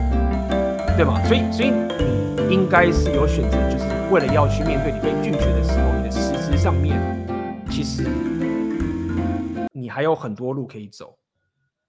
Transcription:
Already playing: upright bass C2, hollow-body jazz guitar A#3, kalimba G5
0.11 steel-string acoustic guitar G3 A#3 C4 E4 G4
0.31 hollow-body jazz guitar G3, kalimba E5
0.48 steel-string acoustic guitar G3 A#3 C4 E4 G4, hollow-body jazz guitar G3, kalimba D5
0.79 hollow-body jazz guitar G3, kalimba E5
0.88 upright bass F2, hollow-body jazz guitar A3, kalimba F5
1.15 hollow-body jazz guitar A#3, kalimba G5
1.23 steel-string acoustic guitar F3 A3 C4 F4 A4, hollow-body jazz guitar A3, kalimba F5
1.61 steel-string acoustic guitar F3 A3 C4 F4 A4, hollow-body jazz guitar F3, kalimba D5
1.90 hollow-body jazz guitar E3, kalimba C5
1.99 upright bass G2, hollow-body jazz guitar D3, kalimba B4
2.38 hollow-body jazz guitar D3, steel-string acoustic guitar G3 A3 B3 D4 G4, kalimba B4
2.75 upright bass E2, hollow-body jazz guitar D3, steel-string acoustic guitar G3 A3 B3 D4 G4, kalimba A4
2.95 upright bass D2
3.06 hollow-body jazz guitar F3, kalimba D5
3.13 upright bass C2, hollow-body jazz guitar E3, kalimba C5
3.43 hollow-body jazz guitar G3, kalimba E5
3.51 steel-string acoustic guitar E3 G3 C4 E4 G4, hollow-body jazz guitar G3, kalimba D5
3.81 hollow-body jazz guitar G3, kalimba E5
3.89 steel-string acoustic guitar E3 G3 C4 E4 G4, hollow-body jazz guitar G3, kalimba E5
4.20 hollow-body jazz guitar A3, kalimba F5
4.28 upright bass G1, hollow-body jazz guitar G3, kalimba E5
4.61 hollow-body jazz guitar A3, kalimba F5
4.65 steel-string acoustic guitar G3 A#3 D4 F4 G4, hollow-body jazz guitar G3, kalimba E5
5.01 hollow-body jazz guitar D3, steel-string acoustic guitar G3 A#3 D4 F4 G4, kalimba A#4
5.33 hollow-body jazz guitar F3, kalimba D5
5.39 upright bass C2, hollow-body jazz guitar E3, kalimba C5
5.69 hollow-body jazz guitar G3, kalimba E5
5.76 steel-string acoustic guitar G3 A#3 C4 E4 G4
6.14 steel-string acoustic guitar G3 A#3 C4 E4 G4, hollow-body jazz guitar G3, kalimba D5
6.34 hollow-body jazz guitar E3, kalimba C5
6.52 upright bass F2, hollow-body jazz guitar F3, kalimba C5
6.88 steel-string acoustic guitar G3 A3 C4 F4 G4
7.27 steel-string acoustic guitar G3 A3 C4 F4 G4
7.66 upright bass D2, hollow-body jazz guitar C3, kalimba A3
7.98 hollow-body jazz guitar G3, kalimba E4
8.04 steel-string acoustic guitar F3 C4 D4 E4, hollow-body jazz guitar F3, kalimba D4
8.26 hollow-body jazz guitar E3, kalimba C4
8.39 steel-string acoustic guitar F3 C4 D4 E4, kalimba E4
8.44 hollow-body jazz guitar A3
8.71 hollow-body jazz guitar F3, kalimba D4
8.80 upright bass F2, hollow-body jazz guitar D#3, kalimba C4
9.09 hollow-body jazz guitar D3, kalimba A#3
9.17 hollow-body jazz guitar D#3, steel-string acoustic guitar A3 C4 D#4 F4, kalimba C4
9.55 steel-string acoustic guitar A3 C4 D#4 F4

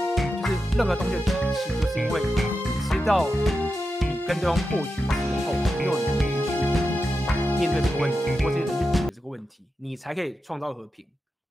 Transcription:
Already playing: clav C#3 C#4 D#4 C5, alto flute F4, string section A#4 A#5
0.17 slap bass C#3, kick, snare, clap, closed hi-hat, high conga
0.32 high conga
0.43 slap bass A#1, clav A#2 A#3 C#4 G#4 C5, string section G#4 G#5, open hi-hat
0.60 slap bass G#1
0.72 slap bass A#1, alto flute G#4, kick, closed hi-hat
1.00 slap bass A#1, alto flute A#4, open hi-hat, muted conga
1.15 alto flute A#4
1.27 alto flute C#5, kick, snare, clap, closed hi-hat, high conga
1.41 slap bass C2
1.54 alto flute C5, open hi-hat
1.69 slap bass A#1, alto flute A#4
1.82 alto flute C5, kick, closed hi-hat, muted conga
1.97 slap bass A#2
2.10 alto flute G#4, string section C5 C6, open hi-hat, muted conga, low conga
2.23 slap bass A#1
2.37 slap bass A#2, kick, snare, clap, closed hi-hat, high conga
2.51 high conga
2.65 slap bass A#1, open hi-hat
2.79 slap bass C#2
2.90 slap bass D#2, clav D#3 A#3 C#4 F4 G4 C5, alto flute D#4, string section F4 F5, kick, closed hi-hat
3.19 alto flute G#4, open hi-hat, muted conga
3.33 slap bass C#2
3.46 slap bass D#2, alto flute G4, kick, snare, clap, closed hi-hat, high conga
3.73 alto flute F4, open hi-hat
4.01 slap bass D#3, kick, closed hi-hat, muted conga
4.29 slap bass D#3, string section G4 G5, open hi-hat, muted conga
4.43 slap bass D#2
4.56 kick, snare, clap, closed hi-hat, high conga
4.70 slap bass D#3, high conga
4.84 open hi-hat
4.98 slap bass C2
5.09 slap bass C#2, clav C#3 G#3 C4 D#4 F4, tonewheel organ C#3 G#3 C4 F4, alto flute F4, string section G#4 G#5, kick, crash
5.38 open hi-hat, muted conga
5.52 slap bass C#2
5.65 alto flute A#4, kick, snare, clap, closed hi-hat, high conga
5.79 slap bass C#3
5.92 open hi-hat
6.07 slap bass C#2
6.20 slap bass C#3, alto flute G#4, kick, closed hi-hat, muted conga
6.47 alto flute F4, open hi-hat, muted conga, low conga
6.62 slap bass C#2
6.74 slap bass D#2, kick, snare, clap, closed hi-hat, high conga
6.89 high conga
7.02 slap bass C2, open hi-hat
7.28 slap bass C#2, clav C#3 G#3 C4 D#4 F4, kick, closed hi-hat
7.33 alto flute F4
7.57 open hi-hat, muted conga
7.71 slap bass C#2
7.84 alto flute A#4, kick, snare, clap, closed hi-hat, high conga
7.99 slap bass C#3
8.12 open hi-hat
8.26 slap bass C3, low conga
8.39 slap bass C#3, alto flute G#4, kick, closed hi-hat
8.67 alto flute F4, open hi-hat, muted conga
8.81 slap bass C#2
8.94 slap bass C#2, kick, snare, clap, closed hi-hat, high conga

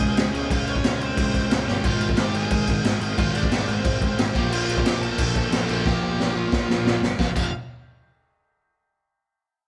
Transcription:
Already playing: overdriven electric guitar C#3 G#3 C#4, lead electric guitar G#4 G#5
0.00 picked electric bass C#2, kick, crash
0.16 picked electric bass C#2, snare, crash
0.32 picked electric bass C#2, overdriven electric guitar C#3 G#3 C#4, crash
0.49 picked electric bass C#2, overdriven electric guitar C#3 G#3 C#4, lead electric guitar F4 F5, kick, crash
0.67 picked electric bass C#2, lead electric guitar C#4 C#5, crash
0.76 kick
0.83 picked electric bass C#2, snare, crash
1.00 picked electric bass C#2, lead electric guitar C4 C5, crash
1.17 picked electric bass C#2, kick, crash
1.34 picked electric bass C#2, kick, crash
1.51 picked electric bass C#2, snare, crash
1.67 picked electric bass G1, overdriven electric guitar C#3 G#3 C#4, lead electric guitar G4 G5, snare
1.82 picked electric bass G#1, overdriven electric guitar G#2 D#3 G#3, lead electric guitar F4 F5, kick, crash
2.00 picked electric bass G#1, crash
2.09 kick
2.17 picked electric bass G#1, lead electric guitar G4 G5, snare, crash
2.34 picked electric bass G#1, lead electric guitar G#4 G#5, crash
2.51 picked electric bass G#1, kick, crash
2.67 picked electric bass G#1, kick, crash
2.84 picked electric bass G#1, snare, crash
3.00 picked electric bass G#1, overdriven electric guitar G#2 D#3 G#3, crash
3.16 picked electric bass G#1, overdriven electric guitar G#2 D#3 G#3, lead electric guitar F4 F5, kick, crash
3.34 picked electric bass G#1, lead electric guitar D4 D5, crash
3.43 kick
3.51 picked electric bass G#1, snare, crash
3.67 picked electric bass G#1, lead electric guitar C4 C5, crash
3.85 picked electric bass G#1, kick, crash
4.01 picked electric bass G#1, kick, crash
4.17 picked electric bass G#1, snare, crash
4.34 picked electric bass A#1, overdriven electric guitar A#2 F3 A#3, lead electric guitar G4 G5, kick, crash
4.51 picked electric bass A#1, lead electric guitar F4 F5, crash
4.68 picked electric bass A#1, crash
4.77 kick
4.84 picked electric bass A#1, lead electric guitar G4 G5, snare, crash
5.01 picked electric bass A#1, lead electric guitar A4 A5, crash
5.18 picked electric bass A#1, kick, crash
5.35 picked electric bass A#1, kick, crash
5.51 picked electric bass A#1, overdriven electric guitar A#2 F3 A#3, snare, crash
5.67 picked electric bass A#1, overdriven electric guitar A#2 F3 A#3, crash
5.86 picked electric bass A#1, lead electric guitar G4 G5, kick, snare
6.02 picked electric bass A#1, lead electric guitar G4 G5
6.18 picked electric bass A#1, snare
6.35 picked electric bass A#1, lead electric guitar F4 F5
6.52 picked electric bass A#1, kick, snare
6.69 picked electric bass A#1, snare
6.84 picked electric bass A#1, overdriven electric guitar A#2 F3 A#3, snare
7.02 picked electric bass G1, snare
7.19 picked electric bass F1, overdriven electric guitar F2 C3 F3, lead electric guitar F5, kick, snare
7.35 picked electric bass F1, overdriven electric guitar F2 C3 F3, lead electric guitar F5, kick, crash

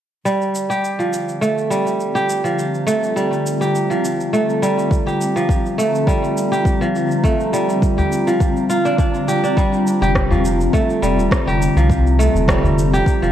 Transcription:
0.25 ambient pad D3, kora G3, shaker
0.41 shaker
0.55 ambient pad C4, shaker
0.62 ambient pad G3
0.70 kora G4, shaker
0.84 shaker
0.99 kora F3, shaker
1.09 ambient pad F4
1.13 shaker
1.29 shaker
1.41 kora A3, ambient pad A#5, shaker
1.58 shaker
1.70 kora G3, shaker
1.87 shaker
2.00 shaker
2.15 kora G4, shaker
2.30 shaker
2.44 kora F3, shaker
2.59 shaker
2.75 shaker
2.87 kora A3, shaker
3.04 shaker
3.16 kora G3, shaker
3.33 shaker
3.46 shaker
3.61 kora G4, shaker
3.75 shaker
3.90 kora F3, shaker
4.05 shaker
4.20 shaker
4.33 kora A3, shaker
4.49 shaker
4.62 kora G3, shaker
4.79 shaker
4.91 kick, shaker
5.06 kora G4, shaker
5.21 shaker
5.36 kora F3, shaker
5.49 kick, shaker
5.66 shaker
5.78 kora A3, shaker
5.95 shaker
6.07 kora G3, kick, shaker
6.24 shaker
6.37 shaker
6.52 kora G4, shaker
6.65 kick, shaker
6.81 kora F3, shaker
6.96 shaker
7.11 shaker
7.24 kora A3, kick, shaker
7.40 shaker
7.53 kora G3, shaker
7.69 shaker
7.82 kick, shaker
7.98 kora G4, udu, shaker
8.12 shaker
8.27 kora F3, shaker
8.40 kick, shaker
8.57 shaker
8.70 kora F4, shaker
8.85 kora D4, shaker
8.98 kora D4, kick, shaker
9.15 shaker
9.28 kora G4, shaker
9.44 kora D4, shaker
9.57 kora G3, kick, shaker
9.73 shaker
9.87 shaker
10.02 analog synth bass F1, kora G4, shaker
10.15 kick, cross-stick, shaker
10.31 kora F3, udu, shaker
10.45 shaker
10.61 shaker
10.73 kora A3, kick, shaker
10.90 shaker
11.03 analog synth bass F1, kora G3, shaker
11.18 analog synth bass D#1, shaker
11.32 kick, cross-stick, shaker
11.47 analog synth bass F1, kora G4, shaker
11.62 shaker
11.77 analog synth bass C2, kora F3, shaker
11.90 kick, shaker
12.07 shaker
12.19 kora A3, shaker
12.35 analog synth bass F1, udu, shaker
12.48 kora G3, kick, cross-stick, shaker
12.64 udu, shaker
12.78 shaker
12.93 kora G4, shaker
13.06 kick, shaker
13.22 analog synth bass F1, kora F3, shaker

